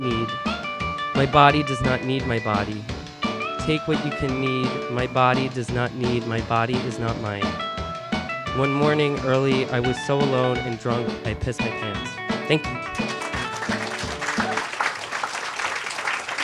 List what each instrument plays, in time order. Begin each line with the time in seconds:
Already playing: steel-string acoustic guitar D4
0.10 upright bass G1, steel-string acoustic guitar G2, clean electric guitar D5, kick, ride
0.28 clean electric guitar D5, muted upright bass stroke, ride
0.45 upright bass D2, steel-string acoustic guitar D3 G3 B3 G4, clean electric guitar F5, snare, ride
0.62 steel-string acoustic guitar B3 G4, clean electric guitar D5, muted upright bass stroke, ride
0.80 upright bass E2, steel-string acoustic guitar D3, clean electric guitar D5, kick, ride
0.97 clean electric guitar D5, muted upright bass stroke, ride
1.14 upright bass E2, steel-string acoustic guitar D3 G3 B3 G4, clean electric guitar F5, snare, ride
1.32 steel-string acoustic guitar B3 G4, clean electric guitar D5, muted upright bass stroke, ride
1.49 upright bass E2, steel-string acoustic guitar G2, clean electric guitar D5, kick, ride
1.67 clean electric guitar D5, muted upright bass stroke, ride
1.84 upright bass E2, steel-string acoustic guitar D3 G3 B3 G4, clean electric guitar B4, snare, ride
2.02 steel-string acoustic guitar B3 G4, ride
2.19 upright bass E2, steel-string acoustic guitar B2, kick, ride
2.36 muted upright bass stroke, ride
2.54 upright bass C2, steel-string acoustic guitar C3, snare, ride
2.71 muted upright bass stroke, ride
2.88 upright bass D2, steel-string acoustic guitar D3, kick, ride
3.06 muted upright bass stroke, ride
3.23 upright bass A2, steel-string acoustic guitar D3 A3 D4 F#4, clean electric guitar D5, snare, ride
3.40 steel-string acoustic guitar D4 F#4, clean electric guitar E5, muted upright bass stroke, ride
3.58 steel-string acoustic guitar A2, upright bass B2, kick, ride
3.77 ride
3.93 upright bass C3, steel-string acoustic guitar D3 A3 D4 F#4, clean electric guitar F#5, snare, ride
4.11 steel-string acoustic guitar D4 F#4, clean electric guitar E5, muted upright bass stroke, ride
4.28 upright bass B2, steel-string acoustic guitar D3, clean electric guitar D5, kick, ride
4.46 clean electric guitar D5, muted upright bass stroke, ride
4.63 upright bass C3, steel-string acoustic guitar D3 A3 D4 F#4, snare, ride
4.81 steel-string acoustic guitar D4 F#4, muted upright bass stroke, ride
4.99 upright bass B2, steel-string acoustic guitar C3, kick, ride
5.16 muted upright bass stroke, ride
5.33 upright bass G#1, steel-string acoustic guitar B2, snare, ride
5.51 ride
5.68 upright bass A1, steel-string acoustic guitar A2, kick, ride
5.86 muted upright bass stroke, ride
6.02 upright bass E2, steel-string acoustic guitar E3 A3 C#4 E4, snare, ride
6.20 steel-string acoustic guitar C#4 E4, muted upright bass stroke, ride
6.38 steel-string acoustic guitar E2, upright bass F#2, kick, ride
6.56 muted upright bass stroke, ride
6.72 upright bass G2, steel-string acoustic guitar E3 A3 C#4 E4, snare, ride
6.90 steel-string acoustic guitar C#4 E4, muted upright bass stroke, ride
7.07 upright bass G1, steel-string acoustic guitar G2, kick, ride
7.25 muted upright bass stroke, ride
7.41 upright bass E2, steel-string acoustic guitar D3 G3 B3 G4, clean electric guitar D5, snare, ride
7.59 steel-string acoustic guitar B3 G4, clean electric guitar E5, ride
7.77 upright bass E2, steel-string acoustic guitar B2, kick, ride
7.95 ride
8.12 upright bass E2, steel-string acoustic guitar C3, clean electric guitar F#5, snare, ride
8.29 clean electric guitar E5, muted upright bass stroke, ride
8.46 upright bass D2, steel-string acoustic guitar D3, clean electric guitar D5, kick, ride
8.64 clean electric guitar D5, muted upright bass stroke, ride
8.81 upright bass A2, steel-string acoustic guitar D3 A3 D4 F#4, snare, ride
8.98 steel-string acoustic guitar D4 F#4, ride
9.16 steel-string acoustic guitar A2, upright bass B2, kick, ride
9.34 muted upright bass stroke, ride
9.50 upright bass C3, steel-string acoustic guitar D3 A3 D4 F#4, snare, ride
9.67 steel-string acoustic guitar D4 F#4, muted upright bass stroke, ride
9.85 upright bass B2, steel-string acoustic guitar D3, clean electric guitar F#5, kick, ride
9.97 clean electric guitar A5
10.03 muted upright bass stroke, ride
10.08 clean electric guitar F#5
10.20 upright bass C3, steel-string acoustic guitar D3 A3 D4 F#4, clean electric guitar F#5, snare, ride
10.32 clean electric guitar A5
10.38 steel-string acoustic guitar D4 F#4, muted upright bass stroke, ride
10.44 clean electric guitar F#5
10.55 steel-string acoustic guitar A2, upright bass B2, clean electric guitar F#5, kick, ride
10.72 muted upright bass stroke, ride
10.89 upright bass A2, steel-string acoustic guitar D3 A3 D4 F#4, snare
11.06 steel-string acoustic guitar D4 F#4, muted upright bass stroke, snare
11.24 upright bass D2, steel-string acoustic guitar D3, kick, closed hi-hat
11.42 muted upright bass stroke, closed hi-hat
11.59 upright bass A2, steel-string acoustic guitar D3 A3 D4 F#4, clean electric guitar B4, snare, closed hi-hat
11.71 clean electric guitar F#4
11.77 steel-string acoustic guitar D4 F#4, muted upright bass stroke, closed hi-hat
11.82 clean electric guitar E4
11.94 steel-string acoustic guitar A2, upright bass B2, clean electric guitar F#4, kick, closed hi-hat
12.05 clean electric guitar B4
12.12 muted upright bass stroke, closed hi-hat
12.18 clean electric guitar F#4
12.28 upright bass C3, steel-string acoustic guitar D3 A3 D4 F#4, clean electric guitar E4, snare, closed hi-hat
12.42 clean electric guitar F#4
12.46 steel-string acoustic guitar D4 F#4, muted upright bass stroke, closed hi-hat
12.52 clean electric guitar B4
12.64 upright bass B2, steel-string acoustic guitar D3, clean electric guitar F#4, kick, closed hi-hat
12.75 clean electric guitar E4
12.81 muted upright bass stroke, closed hi-hat
12.86 clean electric guitar F#4
12.98 upright bass C3, steel-string acoustic guitar D3 A3 D4 F#4, clean electric guitar B4, snare, closed hi-hat
13.10 clean electric guitar F#4
13.15 steel-string acoustic guitar D4 F#4, muted upright bass stroke, closed hi-hat
13.21 clean electric guitar E4
13.33 steel-string acoustic guitar A2, upright bass B2, clean electric guitar F#4, kick, closed hi-hat
13.44 clean electric guitar A4
13.50 muted upright bass stroke, closed hi-hat
13.67 upright bass A2, steel-string acoustic guitar D3 A3 D4 F#4, snare, closed hi-hat
13.85 steel-string acoustic guitar D4 F#4, closed hi-hat
14.02 upright bass D2, steel-string acoustic guitar D3, kick, closed hi-hat
14.20 muted upright bass stroke, closed hi-hat
14.36 upright bass A2, steel-string acoustic guitar D3 A3 D4 F#4, snare, closed hi-hat
14.54 steel-string acoustic guitar D4 F#4, muted upright bass stroke, closed hi-hat